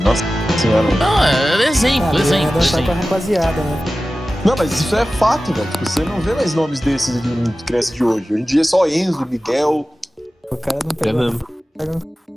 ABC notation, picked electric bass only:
X:1
M:4/4
L:1/8
Q:"Swing" 1/4=142
K:A
V:1 name="Picked electric bass" clef=bass
A,,,2 E,,2 A,,, D,, z2 | E,,,2 B,,,2 E,,, A,,, z2 | E,,,2 B,,,2 =G,,,2 E,,, B,,, | B,,,2 F,,2 B,,, E,, z2 |
A,,,2 E,,2 A,,, D,, z2 | E,,,2 B,,,2 A,,, D,, z2 | E,,,2 B,,,2 D,,2 B,,, F,, |]